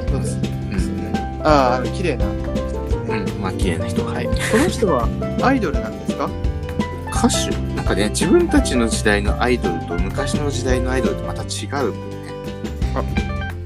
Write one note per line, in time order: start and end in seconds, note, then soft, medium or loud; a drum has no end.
0.00 0.43 G3 medium
0.00 0.43 G4 medium
0.00 1.18 C5 medium
0.07 0.64 C2 medium
0.07 1.48 C3 medium
0.07 kick loud
0.07 snare soft
0.25 0.80 E4 medium
0.25 snare soft
0.34 snare soft
0.43 0.78 G3 medium
0.43 0.61 G4 medium
0.43 snare loud
0.43 hi-hat pedal medium
0.61 0.97 G4 medium
0.61 snare soft
0.78 1.35 G1 medium
0.78 1.13 G3 medium
0.78 1.48 E4 medium
0.78 kick loud
0.78 snare soft
0.87 snare soft
0.96 1.48 G4 medium
0.96 snare soft
1.14 1.84 G3 medium
1.14 1.39 G5 medium
1.14 snare medium
1.14 hi-hat pedal medium
1.32 snare soft
1.40 1.50 E5 medium
1.49 2.06 C2 medium
1.49 2.89 C3 medium
1.49 1.68 D5 medium
1.49 kick loud
1.49 snare soft
1.67 2.21 E4 medium
1.67 2.00 C5 medium
1.67 snare soft
1.76 snare soft
1.84 2.20 G3 medium
1.84 2.03 G4 medium
1.84 snare loud
1.84 hi-hat pedal medium
2.02 2.39 G4 medium
2.02 snare soft
2.20 2.76 G1 medium
2.20 2.56 G3 medium
2.20 2.90 E4 medium
2.20 2.45 C5 medium
2.20 kick loud
2.20 snare soft
2.28 snare soft
2.37 2.90 G4 medium
2.37 snare soft
2.48 2.55 D5 medium
2.55 2.92 G3 medium
2.55 2.74 C5 medium
2.55 snare loud
2.55 hi-hat pedal medium
2.73 2.92 A4 medium
2.73 snare soft
2.82 snare soft
2.90 3.47 A#1 medium
2.90 4.31 A#2 medium
2.90 3.10 A#4 medium
2.90 kick loud
2.90 snare soft
3.08 3.62 D4 medium
3.08 3.42 A4 medium
3.08 snare soft
3.18 snare soft
3.26 4.31 A#3 medium
3.26 3.44 F4 medium
3.26 snare loud
3.26 hi-hat pedal medium
3.44 3.80 F4 medium
3.44 snare soft
3.61 4.18 F2 medium
3.61 3.98 F3 medium
3.61 4.31 D4 medium
3.61 3.80 A#4 medium
3.61 kick loud
3.61 snare soft
3.71 snare soft
3.80 4.31 F4 medium
3.80 3.98 D5 medium
3.80 snare soft
3.97 4.15 D3 medium
3.97 4.23 A#4 medium
3.97 snare loud
3.97 hi-hat pedal medium
4.15 4.33 E3 medium
4.15 snare soft
4.25 4.50 C5 medium
4.32 4.89 F1 medium
4.32 5.39 F3 medium
4.32 kick loud
4.32 snare soft
4.50 5.04 C4 medium
4.50 4.87 C5 medium
4.50 snare soft
4.59 snare soft
4.68 5.73 A3 medium
4.68 5.21 A4 medium
4.68 snare loud
4.68 hi-hat pedal medium
4.86 5.73 F4 medium
4.86 5.23 D5 medium
4.86 snare soft
5.03 5.59 C2 medium
5.03 5.73 C3 medium
5.03 5.75 C4 medium
5.03 kick loud
5.03 snare soft
5.12 snare soft
5.21 5.75 A4 medium
5.21 5.40 E5 medium
5.21 snare soft
5.29 snare soft
5.38 5.57 E3 medium
5.38 5.76 C5 medium
5.38 snare loud
5.38 hi-hat pedal medium
5.56 5.74 F3 medium
5.56 snare soft
5.73 6.30 G1 medium
5.73 7.51 G3 medium
5.73 6.11 E5 medium
5.73 kick loud
5.73 snare soft
5.91 6.45 G4 medium
5.91 snare soft
6.00 snare soft
6.08 6.80 D4 medium
6.08 6.26 B4 medium
6.08 6.76 D5 medium
6.08 snare loud
6.08 hi-hat pedal medium
6.27 6.62 B4 medium
6.27 snare soft
6.44 7.01 D2 medium
6.44 7.16 D3 medium
6.44 7.69 G4 medium
6.44 kick loud
6.44 snare soft
6.53 snare soft
6.62 7.14 B4 medium
6.62 snare soft
6.79 7.14 D4 medium
6.79 7.05 B5 medium
6.79 snare loud
6.79 hi-hat pedal medium
6.97 snare soft
7.07 7.16 A5 medium
7.15 7.43 C2 medium
7.15 7.86 C3 medium
7.15 7.34 G5 medium
7.15 kick loud
7.15 snare soft
7.33 7.68 E4 medium
7.33 7.67 E5 medium
7.33 snare soft
7.42 snare soft
7.50 7.81 C2 medium
7.50 8.21 G3 medium
7.50 8.05 C5 medium
7.50 snare loud
7.50 hi-hat pedal medium
7.68 7.77 E4 medium
7.68 snare soft
7.77 8.57 G4 soft
7.86 8.16 B1 medium
7.86 8.56 E4 medium
7.86 8.11 E5 medium
7.86 kick loud
7.86 snare soft
7.95 snare soft
8.04 8.94 C5 medium
8.04 snare soft
8.12 snare soft
8.21 8.52 A1 medium
8.21 8.57 G3 medium
8.21 8.47 A5 medium
8.21 snare loud
8.21 hi-hat pedal medium
8.39 snare soft
8.49 8.58 G5 medium
8.56 8.85 G1 medium
8.56 9.63 G3 medium
8.56 8.76 E5 medium
8.56 kick loud
8.56 snare soft
8.75 9.27 G4 medium
8.75 9.08 D5 medium
8.75 snare soft
8.83 snare soft
8.92 9.23 B1 medium
8.92 10.16 C4 medium
8.92 9.11 C5 medium
8.92 snare loud
8.92 hi-hat pedal medium
9.10 9.46 C5 medium
9.10 snare soft
9.27 9.58 A1 medium
9.27 9.98 D3 medium
9.27 9.97 G4 medium
9.27 9.53 D5 medium
9.27 kick loud
9.27 snare soft
9.36 snare soft
9.45 9.97 C5 medium
9.45 snare soft
9.54 snare soft
9.63 9.94 G1 medium
9.63 9.80 A3 medium
9.63 9.91 G5 medium
9.63 snare loud
9.63 hi-hat pedal medium
9.81 9.99 G3 medium
9.81 snare soft
9.90 10.18 F5 medium
9.90 snare soft
9.98 10.55 F1 medium
9.98 11.38 F3 medium
9.98 kick loud
9.98 snare soft
10.16 10.69 C4 medium
10.16 10.67 D5 medium
10.16 snare soft
10.25 snare soft
10.34 11.04 A3 medium
10.34 10.87 A4 medium
10.34 snare loud
10.34 hi-hat pedal medium
10.51 11.39 F4 medium
10.51 snare soft
10.69 11.00 B1 medium
10.69 11.41 C4 medium
10.69 10.95 C5 medium
10.69 kick loud
10.69 snare soft
10.78 snare soft
10.87 11.41 A4 medium
10.87 snare soft
10.96 11.06 C5 medium
10.96 snare soft
11.04 11.35 A1 medium
11.04 11.38 A3 medium
11.04 11.22 D5 medium
11.04 snare loud
11.04 hi-hat pedal medium
11.22 12.43 D5 medium
11.22 snare soft
11.40 13.16 G3 medium
11.58 12.11 G4 medium
11.76 12.45 D4 medium
11.76 11.93 B4 medium
11.95 12.27 B4 medium
12.11 12.82 D3 medium
12.11 12.80 G4 medium
12.28 12.80 B4 medium
12.46 12.80 D4 medium
12.46 snare medium
12.64 snare medium
12.82 13.38 C2 medium
12.82 13.50 C3 medium
12.82 12.99 G4 medium
12.82 kick loud
12.82 snare soft
12.82 crash loud
12.91 snare soft
13.00 13.18 G4 medium
13.00 snare soft
13.17 13.50 G3 medium
13.17 13.36 G4 medium
13.17 13.29 G5 medium
13.17 kick medium
13.17 snare loud
13.17 hi-hat pedal medium
13.29 13.41 D5 medium
13.35 13.50 G4 medium
13.35 snare soft
13.41 13.50 G5 medium